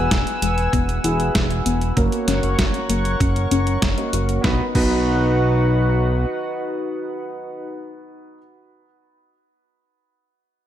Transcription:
Already playing: B3 E4 F#4 G#4 B4 F#5 G#5 E6
0.11 E1 E4, kick, snare, closed hi-hat
0.27 closed hi-hat
0.42 E1 G#3, closed hi-hat
0.58 closed hi-hat
0.73 E1 B3, kick, closed hi-hat
0.89 closed hi-hat
1.04 E1 B3 E4 F#4 G#4, closed hi-hat
1.20 closed hi-hat
1.35 E1 G#3, kick, snare, closed hi-hat
1.51 closed hi-hat
1.66 E1 B3, closed hi-hat
1.81 closed hi-hat
1.97 F#1 A#3 C#4 F#4 A#4 C#5 F#5 C#6, kick, closed hi-hat
2.12 closed hi-hat
2.28 F#1 C#4, snare, closed hi-hat
2.43 F#1, closed hi-hat
2.59 F#1 F#4, kick, snare, closed hi-hat
2.74 closed hi-hat
2.89 F#1 A#3, closed hi-hat
3.05 closed hi-hat
3.20 F#1 C#4, kick, closed hi-hat
3.36 closed hi-hat
3.51 F#1 C#4, closed hi-hat
3.67 closed hi-hat
3.82 F#1 A#3, kick, snare, closed hi-hat
3.98 A#3 C#4 F#4 D#5, closed hi-hat
4.13 F#1 A#3 C#4 F#4 A#4, closed hi-hat
4.29 closed hi-hat
4.44 B1 B3 D#4 F#4 B4 F#5, kick, snare
4.75 B1 B3 D#4 F#4 B4, kick, crash

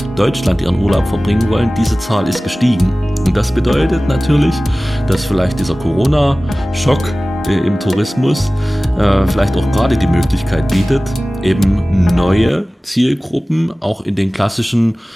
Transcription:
Already playing: G#1 C3 G#3 A#3 C#4 E4 G5
0.00 G#4, closed hi-hat
0.24 E4
0.46 E1 G#4, kick, closed hi-hat
0.70 A#3
0.89 F3 G#3 C4
0.93 F1 D#4 F4, kick, closed hi-hat
0.99 G5
1.17 C4
1.40 G#4, closed hi-hat
1.63 D#4
1.85 G#4, muted fingered electric bass stroke, kick, closed hi-hat
2.08 C4
2.33 F3, cross-stick, closed hi-hat
2.56 C4
2.79 G1 G#4, closed hi-hat
3.03 D#4
3.26 B1 G#4, kick, closed hi-hat
3.49 C4
3.69 C3 G#3 A#3, kick
3.73 C2 C#4 E4, closed hi-hat
3.79 G5
3.96 A#3
4.18 G#4, closed hi-hat
4.42 E4
4.66 G#1 G#4, kick, closed hi-hat
4.88 A#3
5.12 C3, cross-stick, closed hi-hat
5.34 A#3
5.58 G#4, closed hi-hat
5.82 E4
6.04 E1 G#4, kick, closed hi-hat
6.28 A#3
6.49 F1 F3 G#3 C4, kick, closed hi-hat
6.54 D#4 F4
6.59 G5
6.76 C4
6.99 G#4, closed hi-hat
7.22 D#4
7.45 G#4, muted fingered electric bass stroke, closed hi-hat
7.68 C4
7.90 F3, cross-stick, closed hi-hat
8.15 C4
8.37 G1 G#4, closed hi-hat
8.62 D#4
8.83 B1 G#4, kick, closed hi-hat
9.08 C4
9.28 C2 C3 G#3 A#3, kick, closed hi-hat
9.33 C#4 E4
9.38 G5
9.78 E4, closed hi-hat
10.23 G#1 A#3, kick, closed hi-hat
10.70 G#4, snare, closed hi-hat
11.16 A#3, closed hi-hat
11.62 E1 E4, kick, closed hi-hat
12.07 F1 G#3 C4, kick, closed hi-hat
12.11 F3 D#4 F4
12.17 G5

